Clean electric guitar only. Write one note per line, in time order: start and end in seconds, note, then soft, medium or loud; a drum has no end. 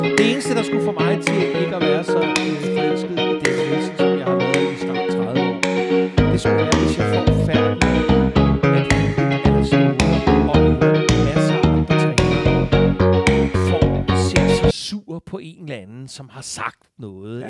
0.04 0.16 C#4 medium
0.04 0.17 E4 medium
0.04 0.18 G#4 medium
0.17 0.35 C#4 medium
0.17 0.31 E4 medium
0.17 0.30 G#4 loud
0.31 muted clean electric guitar stroke soft
0.45 muted clean electric guitar stroke soft
0.58 0.73 C#4 medium
0.58 0.73 E4 medium
0.58 0.72 G#4 medium
0.86 muted clean electric guitar stroke soft
0.99 1.17 C#4 medium
0.99 1.13 E4 medium
0.99 1.12 G#4 medium
1.13 muted clean electric guitar stroke soft
1.27 muted clean electric guitar stroke soft
1.40 1.52 C#4 medium
1.40 1.53 E4 medium
1.40 1.54 G#4 medium
1.54 1.68 C#4 medium
1.54 1.67 E4 medium
1.54 1.66 G#4 medium
1.67 muted clean electric guitar stroke soft
1.81 1.99 D#4 medium
1.81 1.95 F#4 medium
1.81 1.93 A#4 medium
1.95 muted clean electric guitar stroke soft
2.08 muted clean electric guitar stroke soft
2.22 2.34 D#4 medium
2.22 2.35 F#4 medium
2.22 2.36 A#4 medium
2.35 2.53 D#4 medium
2.35 2.49 F#4 medium
2.35 2.48 A#4 medium
2.49 muted clean electric guitar stroke medium
2.63 muted clean electric guitar stroke soft
2.76 2.91 D#4 medium
2.76 2.91 F#4 medium
2.76 2.90 A#4 medium
3.04 muted clean electric guitar stroke soft
3.17 3.35 D#4 medium
3.17 3.31 F#4 medium
3.17 3.30 A#4 medium
3.31 muted clean electric guitar stroke medium
3.45 muted clean electric guitar stroke soft
3.58 3.71 D#4 medium
3.58 3.71 F#4 medium
3.58 3.72 A#4 medium
3.72 3.86 D#4 medium
3.72 3.85 F#4 medium
3.72 3.84 A#4 medium
3.85 muted clean electric guitar stroke soft
3.99 4.17 C#4 medium
3.99 4.13 F#4 medium
3.99 4.12 A#4 medium
4.13 muted clean electric guitar stroke medium
4.27 muted clean electric guitar stroke soft
4.40 4.53 C#4 medium
4.40 4.53 F#4 medium
4.40 4.54 A#4 medium
4.54 4.71 C#4 medium
4.54 4.67 F#4 medium
4.54 4.66 A#4 medium
4.68 muted clean electric guitar stroke soft
4.81 muted clean electric guitar stroke soft
4.95 5.09 C#4 medium
4.95 5.09 F#4 medium
4.95 5.08 A#4 medium
5.22 muted clean electric guitar stroke soft
5.35 5.53 C#4 medium
5.35 5.49 F#4 medium
5.35 5.48 A#4 medium
5.49 muted clean electric guitar stroke soft
5.63 muted clean electric guitar stroke soft
5.76 5.89 C#4 medium
5.76 5.90 F#4 medium
5.76 5.90 A#4 medium
5.90 6.04 C#4 medium
5.90 6.04 F#4 medium
5.90 6.03 A#4 medium
6.04 muted clean electric guitar stroke soft
6.17 6.35 B3 medium
6.17 6.31 D#4 medium
6.17 6.30 A#4 medium
6.31 muted clean electric guitar stroke soft
6.45 muted clean electric guitar stroke soft
6.58 6.71 B3 medium
6.58 6.72 D#4 medium
6.58 6.72 A#4 medium
6.72 6.90 B3 medium
6.72 6.86 D#4 medium
6.72 6.85 A#4 medium
6.86 muted clean electric guitar stroke soft
6.99 muted clean electric guitar stroke soft
7.13 7.27 B3 medium
7.13 7.27 D#4 medium
7.13 7.27 A#4 medium
7.40 muted clean electric guitar stroke soft
7.54 7.71 B3 medium
7.54 7.67 D#4 medium
7.54 7.66 A#4 medium
7.67 muted clean electric guitar stroke soft
7.81 muted clean electric guitar stroke soft
7.95 8.07 B3 medium
7.95 8.08 D#4 medium
7.95 8.09 A#4 medium
8.08 8.22 B3 medium
8.08 8.22 D#4 medium
8.08 8.21 A#4 medium
8.22 muted clean electric guitar stroke soft
8.35 8.53 C#4 medium
8.35 8.49 E4 medium
8.35 8.48 G#4 medium
8.49 muted clean electric guitar stroke soft
8.63 muted clean electric guitar stroke soft
8.76 8.89 C#4 soft
8.76 8.90 E4 medium
8.76 8.90 G#4 medium
8.90 9.08 C#4 medium
8.90 9.04 E4 medium
8.90 9.03 G#4 medium
9.04 muted clean electric guitar stroke soft
9.17 muted clean electric guitar stroke soft
9.31 9.46 C#4 medium
9.31 9.45 E4 medium
9.31 9.45 G#4 medium
9.58 muted clean electric guitar stroke soft
9.72 9.89 C#4 medium
9.72 9.85 E4 medium
9.72 9.84 G#4 medium
9.86 muted clean electric guitar stroke soft
9.99 muted clean electric guitar stroke soft
10.13 10.25 C#4 medium
10.13 10.26 E4 medium
10.13 10.27 G#4 medium
10.26 10.40 C#4 medium
10.26 10.40 E4 medium
10.26 10.39 G#4 medium
10.40 muted clean electric guitar stroke soft
10.54 10.71 D#4 medium
10.54 10.67 F#4 medium
10.54 10.66 A#4 medium
10.67 muted clean electric guitar stroke soft
10.81 muted clean electric guitar stroke soft
10.95 11.07 D#4 medium
10.95 11.08 F#4 medium
10.95 11.08 A#4 medium
11.08 11.26 D#4 medium
11.08 11.22 F#4 medium
11.08 11.21 A#4 loud
11.22 muted clean electric guitar stroke soft
11.36 muted clean electric guitar stroke soft
11.49 11.64 D#4 soft
11.49 11.63 F#4 medium
11.49 11.63 A#4 medium
11.77 muted clean electric guitar stroke soft
11.90 12.08 D#4 medium
11.90 12.04 F#4 medium
11.90 12.03 A#4 medium
12.04 muted clean electric guitar stroke soft
12.18 muted clean electric guitar stroke soft
12.31 12.44 D#4 medium
12.31 12.44 F#4 medium
12.31 12.45 A#4 medium
12.45 12.59 D#4 medium
12.45 12.58 F#4 medium
12.45 12.57 A#4 medium
12.59 muted clean electric guitar stroke soft
12.72 12.90 C#4 medium
12.72 12.86 F#4 medium
12.72 12.85 A#4 medium
12.86 muted clean electric guitar stroke soft
12.99 muted clean electric guitar stroke soft
13.13 13.25 C#4 soft
13.13 13.26 F#4 medium
13.13 13.27 A#4 medium
13.26 13.44 C#4 medium
13.26 13.40 F#4 medium
13.26 13.39 A#4 medium
13.40 muted clean electric guitar stroke soft
13.54 muted clean electric guitar stroke soft
13.67 13.82 C#4 soft
13.67 13.82 F#4 medium
13.67 13.81 A#4 medium
13.95 muted clean electric guitar stroke soft
14.08 14.26 C#4 medium
14.08 14.22 F#4 medium
14.08 14.21 A#4 loud
14.22 muted clean electric guitar stroke soft
14.36 muted clean electric guitar stroke soft
14.49 14.61 C#4 medium
14.49 14.62 F#4 medium
14.49 14.63 A#4 medium
14.63 14.71 C#4 medium
14.63 14.71 F#4 medium
14.63 14.71 A#4 medium